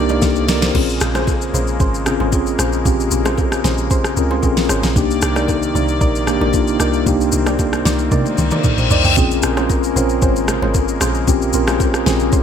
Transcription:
Already playing: C2 C3 D#3 A#3 D4 D#4 F4 G4 D5
0.09 D#4 A#4 D5, high bongo, low bongo, shaker
0.22 kick, snare, high bongo, shaker
0.36 A4, shaker
0.48 D#4 A#4 D5, snare, high bongo, shaker
0.62 C5, snare, shaker
0.75 A#1 C#3 G#3 C4 C#4 F4 G#4, kick, crash, low conga
0.89 shaker
1.00 A#1, cross-stick, shaker
1.15 C#4 G#4 C5, cross-stick, low bongo, shaker
1.27 kick, high bongo, shaker
1.41 shaker
1.54 A#1 C#4 G#4 C5, low conga, shaker
1.67 shaker
1.80 G#1 C#4 G#4 C5, kick, shaker
1.94 shaker
2.06 C4 C#4 F4 G#4, cross-stick, low conga, shaker
2.20 G#1 C#4 G#4 C5, high bongo, low bongo
2.32 C4 C#4 F4 G#4, kick, high bongo, shaker
2.46 shaker
2.59 A#1 C#4 G#4 C5, cross-stick, shaker
2.73 shaker
2.86 A#1 C4 C#4 F4 G4, kick, low conga, shaker
3.00 shaker
3.11 A#1, shaker
3.25 C#4 G#4 C5, cross-stick, low bongo, shaker
3.38 kick, high bongo, shaker
3.52 cross-stick, shaker
3.64 A#1 C#4 G#4 C5, snare, low conga, shaker
3.78 shaker
3.90 C#4 G#4 C5, kick, shaker
4.04 cross-stick, shaker
4.17 C#2 C4 C#4 F4 A#4, low conga, shaker
4.31 C#4 G#4 C5, high bongo, low bongo
4.43 A#1 C4 C#4 F4 G#4, kick, high bongo, shaker
4.57 snare, shaker
4.69 G#1 C#4 G#4 C5, cross-stick, shaker
4.83 A#1, snare, shaker
4.96 C2 C3 D#3 A#3 D4 D#4 G4 D5, kick, low conga, shaker
5.11 shaker
5.22 C2, cross-stick, shaker
5.36 D#4 A#4 D5, cross-stick, low bongo, shaker
5.48 kick, high bongo, shaker
5.63 shaker
5.75 C2 D#4 A#4 D5, low conga, shaker
5.88 shaker
6.01 A#1 D#4 A#4 D5, kick, shaker
6.15 shaker
6.27 A#3 D4 D#4 G4, cross-stick, low conga, shaker
6.41 A#1 D#4 A#4 D5, high bongo, low bongo
6.53 A#3 D4 D#4 F4, kick, high bongo, shaker
6.67 shaker
6.80 C2 D#4 A#4 D5, cross-stick, shaker
6.93 shaker
7.06 C2 A#3 C4 D4 D#4 G4, kick, low conga, shaker
7.21 shaker
7.32 C2, shaker
7.46 D#4 A#4 D5, cross-stick, low bongo, shaker
7.59 kick, high bongo, shaker
7.73 cross-stick, shaker
7.85 C2 D#4 A#4 D5, snare, low conga, shaker
7.99 shaker
8.11 C3 D#4 A#4 D5, kick, high tom, reverse cymbal, shaker
8.25 high tom, shaker
8.38 C2, mid tom, low conga, shaker
8.51 D#4 A#4 D5, mid tom, high bongo, low bongo, shaker
8.64 kick, mid tom, high bongo, shaker
8.78 A#1 C5, mid tom, shaker
8.90 C2 D#4 A#4 D5 D#5, floor tom, shaker
9.04 C2 G5, floor tom, shaker
9.17 A#1 C#3 G#3 A#3 C4 C#4 F4 G#4, kick, low conga, shaker
9.31 shaker
9.43 A#1 C4 C#4 F4 A#4, cross-stick, shaker
9.57 C#4 G#4 C5, cross-stick, low bongo, shaker
9.69 kick, high bongo, shaker
9.83 shaker
9.96 A#1 C4 C#4 F4 G#4 A#4 C5, low conga, shaker
10.09 shaker
10.22 G#1 C#4 G#4 C5, kick, shaker
10.36 shaker
10.48 cross-stick, low conga, shaker
10.62 G#1 C#4 G#4 C5, low bongo
10.74 kick, high bongo, shaker
10.88 shaker
11.01 A#1 C#4 G#4 C5, cross-stick, high bongo, shaker
11.15 shaker
11.28 A#1 C4 C#4 F4 G4, kick, low conga, shaker
11.42 shaker
11.53 A#1 C4 C#4 F4 A#4, shaker
11.67 C#4 G#4 C5, cross-stick, low bongo, shaker
11.80 kick, high bongo, shaker
11.94 cross-stick, shaker
12.06 A#1 C4 C#4 F4 G#4 C5, snare, low conga, shaker
12.20 shaker
12.32 C#4 G#4 C5, kick, shaker

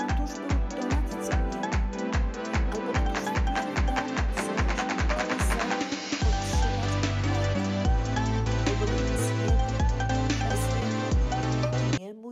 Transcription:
Already playing: G3 B3 D4 E4 A4 B4, riser
0.00 B3 D4 E4 G4 B4
0.09 G5, kick, clap, closed hi-hat
0.30 B3 D4 E4 G4 D5, closed hi-hat
0.35 closed hi-hat
0.50 B3 D4 E4 G4 E5, kick, clap, closed hi-hat
0.70 B3 D4 E4 G4 D5, closed hi-hat
0.82 closed hi-hat
0.91 kick, clap, closed hi-hat
1.02 B3 D4 E4 G4 D5
1.10 G3 B3 D4 E4 A4, closed hi-hat
1.30 G3 A3 B3 C4 E4 G4 A4 B4 G5, kick, clap, closed hi-hat
1.34 A4
1.52 closed hi-hat
1.63 A3 C4 E4 G4 A4 A5, closed hi-hat
1.73 kick, clap, closed hi-hat
1.93 A3 C4 E4 G4 B4, closed hi-hat
1.99 closed hi-hat
2.13 A3 C4 E4 G4 C5, kick, clap, closed hi-hat
2.34 A3 C4 E4 G4 B4, closed hi-hat
2.45 closed hi-hat
2.53 G3 B3 C4 E4 A4, kick, clap, closed hi-hat
2.65 A3 C4 E4 G4 B4
2.75 closed hi-hat
2.93 A2 G3 A3 C4 D4 E4 G4 C5 G5, kick, clap, closed hi-hat
2.97 A4
3.06 G5
3.16 clap, closed hi-hat
3.26 A3 C4 D4 G4 B4 A5, closed hi-hat
3.36 kick, clap, closed hi-hat
3.47 G5
3.56 A3 C4 D4 G4 C5 G5, clap, closed hi-hat
3.62 closed hi-hat
3.77 A3 C4 D4 G4 D5, kick, clap, closed hi-hat
3.88 G5
3.97 A3 C4 D4 G4 C5 G5, clap, closed hi-hat
4.08 closed hi-hat
4.17 kick, clap, closed hi-hat
4.29 A3 C4 D4 G4 C5
4.37 G3 C4 D4 E4 A4, clap, closed hi-hat
4.56 G3 A3 C4 D#4 F#4 G4 A4 B4, kick, clap, closed hi-hat
4.69 clap
4.79 G5, clap, closed hi-hat
4.90 A3 C4 D#4 G4 A4, clap, closed hi-hat
4.99 kick, clap, closed hi-hat
5.10 D#5, clap
5.19 A3 C4 D#4 G4 B4, clap, closed hi-hat
5.25 closed hi-hat
5.30 clap
5.40 A3 C4 D#4 G4 C5, kick, clap, closed hi-hat, reverse cymbal
5.51 clap
5.60 A3 C4 D#4 G4 B4, clap, closed hi-hat
5.71 G5, clap, closed hi-hat
5.81 snare
5.92 snare
6.12 snare
6.21 G1 E3 B3 D4 E4 G4 D5 G5, kick, closed hi-hat, crash, downlifter
6.33 G5
6.42 closed hi-hat
6.53 G1 B3 D4 E4 G4 B4 A5, kick, closed hi-hat
6.62 G5, closed hi-hat
6.83 G1 B3 D4 E4 G4 D5, closed hi-hat
6.88 closed hi-hat
7.03 G1 B3 D4 E4 G4 E5, snare, closed hi-hat
7.23 G1 B3 D4 E4 G4 D5, closed hi-hat
7.35 closed hi-hat
7.44 closed hi-hat
7.55 G2 B3 D4 E4 G4 D5
7.64 closed hi-hat
7.85 A1 C3 A3 C4 E4 G4 B4 G5, kick, closed hi-hat
8.05 closed hi-hat
8.16 A1 A3 C4 E4 G4 A4 A5, closed hi-hat
8.26 closed hi-hat
8.46 A1 A3 C4 E4 G4 B4, closed hi-hat
8.52 closed hi-hat
8.66 A1 A3 C4 E4 G4 C5, snare, closed hi-hat
8.87 A1 A3 C4 E4 G4 B4, closed hi-hat
8.98 snare, closed hi-hat
9.07 closed hi-hat
9.18 A2 A3 C4 E4 G4 B4
9.28 closed hi-hat
9.48 A1 A3 C4 D4 G4 C5 G5, kick, closed hi-hat
9.59 G5
9.69 closed hi-hat
9.79 A1 A3 C4 D4 G4 B4 A5, kick, closed hi-hat
9.89 closed hi-hat
10.00 G5
10.09 A1 A3 C4 D4 G4 C5 G5, closed hi-hat
10.15 closed hi-hat
10.30 A1 A3 C4 D4 G4 D5, snare, closed hi-hat
10.41 G5
10.50 A1 A3 C4 D4 G4 C5 G5, closed hi-hat
10.61 closed hi-hat
10.71 closed hi-hat
10.82 A2 A3 C4 D4 G4 C5
10.91 closed hi-hat
11.11 B1 A3 C4 D#4 G4 B4, kick, closed hi-hat
11.32 G5, closed hi-hat
11.43 B1 A3 C4 D#4 G4 A4, closed hi-hat
11.52 closed hi-hat
11.63 D#5
11.73 B1 A3 C4 D#4 G4 B4, closed hi-hat
11.78 closed hi-hat
11.93 B1 A3 C4 D#4 G4 C5, snare, closed hi-hat

